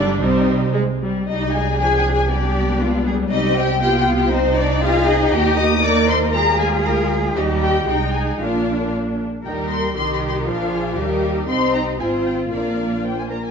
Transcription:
0.00 0.21 G1 medium
0.00 0.20 D3 medium
0.00 0.20 G3 medium
0.00 0.20 D4 medium
0.00 0.21 D4 medium
0.00 0.20 D5 medium
0.20 1.07 C2 medium
0.20 0.73 C3 medium
0.20 0.68 G3 medium
0.20 0.74 C4 medium
0.20 0.69 D#4 medium
0.20 0.73 C5 medium
0.74 0.82 G#3 medium
1.01 1.27 G3 medium
1.28 3.27 C2 medium
1.28 1.76 G3 medium
1.28 1.76 D#4 medium
1.28 1.52 D#4 medium
1.28 1.52 D#5 medium
1.53 1.78 G#4 medium
1.53 1.79 G#5 medium
1.79 2.26 F3 medium
1.79 2.27 D4 medium
1.79 1.86 G#4 medium
1.79 2.26 G#4 medium
1.79 1.96 G#5 loud
1.96 2.12 G#4 loud
1.96 2.04 G#5 loud
2.13 2.30 G#4 medium
2.13 2.30 G#5 medium
2.28 3.78 G3 medium
2.28 3.27 B3 medium
2.28 3.04 D4 medium
2.28 2.80 G4 medium
2.28 3.06 D5 medium
2.81 3.06 F4 medium
3.07 3.15 G#4 medium
3.31 5.29 C2 medium
3.31 3.78 C4 medium
3.31 3.54 D#4 medium
3.31 3.81 G4 medium
3.31 3.55 D#5 loud
3.56 3.79 G4 loud
3.56 3.81 G5 loud
3.80 4.29 B3 medium
3.80 4.29 F4 medium
3.80 4.31 F4 medium
3.80 3.96 G4 medium
3.80 3.98 G5 loud
3.97 4.04 G4 medium
3.97 4.15 G5 loud
4.14 4.31 G4 medium
4.14 4.32 G5 loud
4.31 4.57 C4 medium
4.31 5.29 C4 medium
4.31 4.83 D#4 medium
4.31 6.30 D#4 medium
4.31 4.57 C5 loud
4.57 4.82 D4 medium
4.57 4.82 D5 loud
4.82 5.07 F4 loud
4.82 5.32 G#4 loud
4.82 5.08 F5 loud
5.07 5.32 D#4 medium
5.07 5.33 D#5 loud
5.32 6.82 D#2 medium
5.32 6.30 A#3 medium
5.32 5.57 G4 loud
5.32 5.83 G4 medium
5.32 5.58 G5 loud
5.57 5.65 D#5 loud
5.57 5.83 D#6 loud
5.82 6.33 A#4 medium
5.82 6.08 D5 loud
5.82 6.09 D6 loud
6.08 6.34 C5 medium
6.08 6.17 C6 loud
6.34 7.32 G#3 medium
6.34 7.32 F4 medium
6.34 7.36 G#4 medium
6.34 6.59 A#4 medium
6.34 6.59 A#5 loud
6.59 6.67 G#4 medium
6.59 6.68 G#5 loud
6.84 7.36 D2 medium
6.84 7.09 A#4 medium
6.84 6.93 A#5 medium
7.35 7.84 D#2 medium
7.35 7.84 G3 medium
7.35 7.84 D#4 medium
7.35 7.44 D#4 medium
7.35 7.87 G4 medium
7.35 7.44 D#5 medium
7.61 7.86 G4 medium
7.61 7.86 G5 loud
7.87 8.40 C2 medium
7.87 8.40 G#3 medium
7.87 8.40 D#4 medium
7.87 8.39 D#4 medium
7.87 7.95 G4 medium
7.87 8.13 G5 loud
8.14 8.40 G#4 medium
8.14 8.40 G#5 medium
8.40 9.23 A#1 medium
8.40 9.25 A#3 medium
8.40 9.17 D4 medium
8.40 9.25 D4 medium
8.40 8.91 F4 medium
8.40 8.91 F5 medium
9.44 9.92 D#2 medium
9.44 9.93 G3 medium
9.44 9.92 D#4 medium
9.44 9.93 G4 medium
9.44 9.92 A#4 medium
9.44 10.43 A#4 medium
9.44 9.53 G5 medium
9.70 9.94 C6 medium
9.95 10.47 C2 medium
9.95 10.47 D#3 medium
9.95 10.46 D#4 medium
9.95 10.45 G4 medium
9.95 10.47 G4 medium
9.95 10.12 C6 medium
10.13 10.20 C6 medium
10.29 10.36 C6 medium
10.46 10.97 A#1 medium
10.46 10.97 F3 medium
10.46 10.98 D4 medium
10.46 10.97 F4 medium
10.46 10.72 A#4 medium
10.46 11.22 F5 medium
10.72 10.97 G#4 medium
10.97 11.49 D#2 medium
10.97 11.49 G3 medium
10.97 11.48 D#4 medium
10.97 11.47 G4 medium
10.97 11.48 A#4 medium
11.48 11.96 C2 medium
11.48 11.97 C4 medium
11.48 11.99 D#4 medium
11.48 11.97 D#4 medium
11.48 11.96 G4 medium
11.48 11.96 C5 medium
11.48 11.72 C6 loud
11.74 11.82 A#5 medium
12.00 12.52 G#1 medium
12.00 12.51 C4 medium
12.00 12.51 F4 medium
12.00 12.52 F4 medium
12.00 12.51 F4 medium
12.00 12.51 C5 medium
12.00 12.08 G#5 medium
12.26 12.34 G5 medium
12.51 13.36 A#1 soft
12.51 13.35 A#3 medium
12.51 13.31 D4 medium
12.51 13.34 F4 medium
12.51 12.99 A#4 medium
12.51 12.98 D5 soft
12.51 13.03 F5 medium
13.04 13.28 C5 medium
13.04 13.18 G5 medium
13.18 13.23 G#5 medium
13.30 13.51 A#4 medium
13.30 13.43 A#5 medium
13.44 13.49 G#5 medium

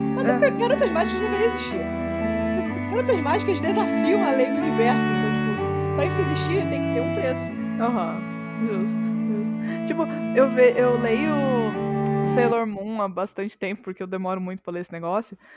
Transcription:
0.00 0.73 D2 soft
0.00 0.24 F#3 soft
0.00 0.73 C#4 soft
0.00 0.72 G4 soft
0.23 0.72 G3 soft
0.71 1.71 D#2 soft
0.71 1.21 A3 soft
0.71 2.67 B3 soft
0.71 1.72 F#4 medium
1.21 1.73 B3 soft
1.71 2.66 E2 soft
1.71 2.23 G3 soft
1.71 2.69 E4 medium
2.21 2.71 A3 soft
2.67 3.67 G2 soft
2.67 3.66 B3 soft
2.67 3.65 B3 soft
2.67 3.15 D4 medium
3.16 3.65 D4 medium
3.64 4.61 A2 soft
3.64 4.60 A3 soft
3.64 4.11 C#4 medium
3.64 4.63 E4 medium
4.12 4.62 C#4 soft
4.61 5.57 D2 medium
4.61 5.10 A3 soft
4.61 5.57 D4 medium
4.61 5.59 F#4 medium
5.11 5.61 F#3 soft
5.58 6.57 F#2 soft
5.58 6.57 D3 soft
5.58 6.56 D4 soft
5.58 6.08 G4 medium
6.06 6.56 F#4 medium
6.54 7.57 G2 soft
6.54 7.57 E3 soft
6.54 7.04 C#4 soft
6.54 7.57 E4 medium
7.05 7.57 B3 soft
7.56 10.48 A2 soft
7.56 10.48 E3 soft
7.56 10.51 A3 soft
7.56 9.12 C#4 soft
9.16 9.70 D4 soft
9.68 10.72 E4 soft
10.72 11.62 D2 soft
10.72 11.25 D3 soft
10.72 11.24 A3 soft
10.72 11.75 F#4 medium
11.23 11.75 F#3 soft
11.23 11.75 D4 soft
11.73 12.53 D2 soft
11.73 12.25 D3 soft
11.73 12.25 A3 soft
11.73 12.53 G4 medium
12.23 12.53 F#3 soft
12.23 12.53 D4 soft

